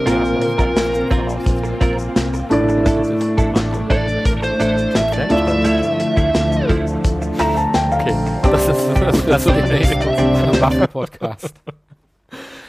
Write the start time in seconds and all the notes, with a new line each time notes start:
Already playing: A#4
0.06 A#1 A#2 A#3 C4 F4 A#4 C5, closed hi-hat, shaker
0.25 shaker
0.41 muted clean electric guitar stroke, closed hi-hat
0.58 A#1 C4 F4 A#4, kick, shaker
0.76 A#1, muted clean electric guitar stroke, snare, closed hi-hat, shaker
0.93 muted clean electric guitar stroke, shaker
1.11 A#1 C4 F4 A#4, kick, closed hi-hat
1.29 shaker
1.46 A#1, kick, closed hi-hat, shaker
1.64 muted clean electric guitar stroke, shaker
1.81 A#1 C4 F4 A#4, kick, closed hi-hat, shaker
1.99 muted clean electric guitar stroke, shaker
2.16 C2, muted clean electric guitar stroke, snare, closed hi-hat, shaker
2.34 muted clean electric guitar stroke, shaker
2.50 A1 A2 A3 D4 E4 D5, closed hi-hat
2.69 muted clean electric guitar stroke, shaker
2.86 D4 E4 A4, kick, closed hi-hat, shaker
3.03 muted clean electric guitar stroke, shaker
3.21 muted clean electric guitar stroke, closed hi-hat
3.38 A1 D4 E4 A4, kick, shaker
3.56 A1, muted clean electric guitar stroke, snare, closed hi-hat, shaker
3.73 muted clean electric guitar stroke, shaker
3.90 A1 D4 E4 A4 D5, kick, closed hi-hat
4.08 muted clean electric guitar stroke, shaker
4.25 A1 A#4, kick, closed hi-hat, shaker
4.43 C5, muted clean electric guitar stroke, shaker
4.60 A1 D4 E4 A4, closed hi-hat, shaker
4.77 muted clean electric guitar stroke, shaker
4.95 A1 E5, muted clean electric guitar stroke, snare, closed hi-hat, shaker
5.12 D5, muted clean electric guitar stroke, shaker
5.29 D2 D3 F3 A3 E4 F4 D5 E5, closed hi-hat
5.47 muted clean electric guitar stroke, shaker
5.64 F3 A3 E4, closed hi-hat, shaker
5.82 muted clean electric guitar stroke, shaker
5.99 muted clean electric guitar stroke, closed hi-hat
6.17 D2 F3 A3 E4, kick, shaker
6.34 D2, muted clean electric guitar stroke, snare, closed hi-hat, shaker
6.52 muted clean electric guitar stroke, shaker
6.69 D2 F3 A3 E4, kick, closed hi-hat
6.87 muted clean electric guitar stroke, shaker
7.04 D2, kick, closed hi-hat, shaker
7.22 muted clean electric guitar stroke, shaker
7.39 D2 F3 A3 E4 A#5, closed hi-hat, shaker
7.56 A5, muted clean electric guitar stroke, shaker
7.74 D2 G5, muted clean electric guitar stroke, snare, closed hi-hat, shaker
7.91 F5, muted clean electric guitar stroke, shaker
8.09 A#1, open hi-hat
8.26 muted clean electric guitar stroke, shaker
8.43 C2 C3 C4 D4 G4 D5, kick, closed hi-hat, shaker
8.61 muted clean electric guitar stroke, shaker
8.78 muted clean electric guitar stroke, closed hi-hat
8.96 C2 C4 D4 G4, kick, shaker
9.13 C2, muted clean electric guitar stroke, snare, closed hi-hat, shaker
9.31 muted clean electric guitar stroke, shaker
9.48 C2 C4 D4 G4 D5, kick, closed hi-hat
9.66 muted clean electric guitar stroke, shaker
9.83 C2 F5, kick, closed hi-hat, shaker
10.01 E5, muted clean electric guitar stroke, shaker
10.18 C2 C4 D4 G4 D5, closed hi-hat, shaker
10.35 muted clean electric guitar stroke, shaker
10.53 D2 C5, muted clean electric guitar stroke, snare, closed hi-hat, shaker
10.70 D5, muted clean electric guitar stroke, shaker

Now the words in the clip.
Ja, würde bemannt? ich sagen, das ist die Voraussetzung einer Drohne. Okay. Oder gibt es bemannte und unbenannte Drohnen? Es gibt ferngesteuerte Drohnen. Okay, das ist das Gut, das so ist demnächst in unserem Waffen-Podcast.